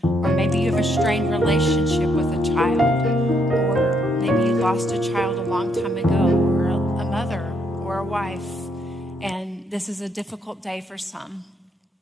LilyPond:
\new Staff \with { instrumentName = "Upright piano" } { \time 3/4 \key f \minor \tempo 4 = 110 << { r8 des''4 ees''8 f''4 | bes'2~ bes'8 r8 | f''4. ees''8 c''4 | des''2~ des''8 r8 |
<f, c aes c' f' aes'>2.~ | <f, c aes c' f' aes'>2. | } \\ { f,8 c8 f'8 c'8 aes'8 f'8 | ees,8 ees8 f'8 ees'8 f'8 bes8 | c8 bes8 ees'8 bes'8 ees'8 g'8 | bes,8 bes8 f'8 bes'8 f'8 bes'8 |
r2. | r2. | } >> }